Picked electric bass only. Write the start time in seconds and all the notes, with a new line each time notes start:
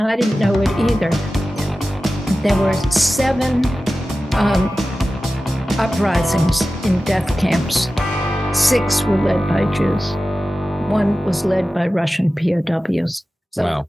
0.66 G1
1.12 G1
1.35 G1
1.59 G1
1.82 G1
2.05 G1
2.27 D2
2.50 F1
2.96 F1
3.19 F1
3.41 F1
3.64 F1
3.86 F1
4.09 D2
4.32 C2
4.79 C2
5.01 C2
5.24 C2
5.47 C2
5.69 C2
5.92 F2
6.15 E1
6.61 E1
6.84 E1
7.07 E1
7.29 E1
7.52 E1
7.75 B1
7.97 G1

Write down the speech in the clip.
I didn't know it either. There were seven um, uprisings in death camps. Six were led by Jews. One was led by Russian POWs. So wow.